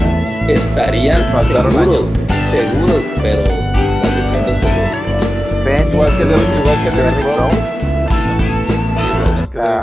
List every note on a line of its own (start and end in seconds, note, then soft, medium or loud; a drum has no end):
0.00 0.21 E2 loud
0.00 1.12 A3 medium
0.00 2.26 A3 medium
0.00 1.14 B3 loud
0.00 4.58 B3 medium
0.00 1.13 E4 medium
0.00 2.26 E4 medium
0.00 1.14 A4 loud
0.00 2.27 C#5 medium
0.00 1.38 E5 medium
0.26 open hi-hat medium
0.26 shaker medium
0.41 0.77 A1 medium
0.55 snare loud
0.55 open hi-hat medium
0.55 shaker loud
0.83 1.09 A1 medium
0.83 open hi-hat medium
0.83 shaker medium
1.12 1.41 A3 medium
1.12 1.41 B3 medium
1.12 1.42 E4 medium
1.12 kick loud
1.12 open hi-hat medium
1.12 shaker medium
1.16 1.42 A4 medium
1.28 1.58 A1 medium
1.41 2.00 E4 medium
1.41 1.99 A4 medium
1.41 kick medium
1.41 open hi-hat medium
1.41 shaker medium
1.45 2.01 A3 medium
1.45 2.00 B3 medium
1.58 1.93 C#2 medium
1.69 snare loud
1.69 open hi-hat medium
1.69 shaker loud
1.99 2.25 A1 medium
1.99 open hi-hat medium
1.99 shaker medium
2.15 kick medium
2.28 2.53 G1 loud
2.28 3.73 G3 medium
2.28 4.60 G3 medium
2.28 3.74 B3 loud
2.28 4.60 D4 medium
2.28 3.74 D4 loud
2.28 3.73 G4 medium
2.28 4.59 B4 medium
2.28 2.57 A5 loud
2.28 kick medium
2.28 crash medium
2.28 shaker loud
2.58 2.67 G5 medium
2.58 open hi-hat medium
2.58 shaker medium
2.73 2.97 G1 medium
2.87 3.16 E5 medium
2.87 snare loud
2.87 open hi-hat medium
2.87 shaker loud
3.16 3.40 C#2 medium
3.16 open hi-hat medium
3.16 shaker medium
3.20 3.48 D5 medium
3.44 kick medium
3.44 open hi-hat medium
3.44 shaker loud
3.50 4.31 F#5 medium
3.60 3.96 G1 medium
3.74 4.02 G3 medium
3.74 4.04 B3 medium
3.74 4.03 D4 medium
3.74 4.02 G4 medium
3.74 kick medium
3.74 open hi-hat medium
3.74 shaker medium
4.03 4.40 G1 medium
4.03 4.60 G3 medium
4.03 4.61 B3 medium
4.03 4.62 D4 medium
4.03 snare loud
4.03 open hi-hat medium
4.03 shaker loud
4.07 4.62 G4 medium
4.33 4.93 E5 loud
4.33 open hi-hat medium
4.33 shaker medium
4.49 4.60 G1 medium
4.61 4.86 F#1 loud
4.61 6.63 F#3 medium
4.61 6.06 F#3 medium
4.61 6.63 D4 medium
4.61 6.07 D4 medium
4.61 9.46 E4 medium
4.61 6.63 A4 medium
4.61 kick loud
4.61 open hi-hat medium
4.61 shaker loud
4.65 6.08 E4 medium
4.65 6.07 A4 medium
4.90 6.02 D5 medium
4.90 open hi-hat medium
4.90 shaker medium
5.07 5.42 F#1 medium
5.21 snare loud
5.21 open hi-hat medium
5.21 shaker loud
5.49 5.74 F#1 medium
5.49 open hi-hat medium
5.49 shaker medium
5.77 kick loud
5.77 open hi-hat medium
5.77 shaker loud
5.93 6.05 F#1 medium
6.02 6.62 C#5 medium
6.06 6.35 D4 medium
6.06 6.39 E4 medium
6.06 6.40 A4 medium
6.06 kick medium
6.06 open hi-hat medium
6.06 shaker medium
6.11 6.35 F#3 medium
6.22 6.57 F#1 medium
6.35 6.64 F#3 medium
6.35 6.64 D4 medium
6.35 6.67 E4 medium
6.35 snare loud
6.35 open hi-hat medium
6.35 shaker loud
6.40 6.67 A4 medium
6.65 6.89 A1 medium
6.65 8.09 A3 medium
6.65 9.46 A3 medium
6.65 9.46 B3 medium
6.65 8.10 B3 loud
6.65 8.12 E4 loud
6.65 8.13 A4 loud
6.65 9.46 B4 medium
6.65 kick loud
6.65 crash loud
6.65 shaker medium
6.94 7.18 A1 loud
6.94 7.21 A5 loud
6.94 shaker loud
7.22 7.52 G5 medium
7.22 open hi-hat medium
7.22 shaker medium
7.39 7.62 A1 medium
7.50 8.05 E5 medium
7.50 snare loud
7.50 open hi-hat medium
7.50 shaker loud
7.82 8.05 C#2 medium
7.82 open hi-hat medium
8.08 8.43 A3 medium
8.08 8.38 B3 medium
8.08 9.46 A5 loud
8.08 kick loud
8.08 open hi-hat medium
8.08 shaker medium
8.12 8.41 E4 medium
8.12 8.39 A4 medium
8.25 8.61 A1 loud
8.39 8.97 B3 medium
8.39 8.98 E4 medium
8.39 8.99 A4 medium
8.39 kick medium
8.39 open hi-hat medium
8.39 shaker medium
8.43 8.96 A3 medium
8.67 9.04 A1 medium
8.67 snare loud
8.67 open hi-hat medium
8.67 shaker medium
8.96 9.46 A3 loud
8.96 9.46 B3 medium
8.96 9.46 E4 loud
8.96 9.46 A4 loud
8.96 open hi-hat medium
8.96 shaker medium
9.13 9.24 A1 medium
9.24 9.46 E2 loud
9.24 kick loud
9.24 open hi-hat medium
9.24 shaker medium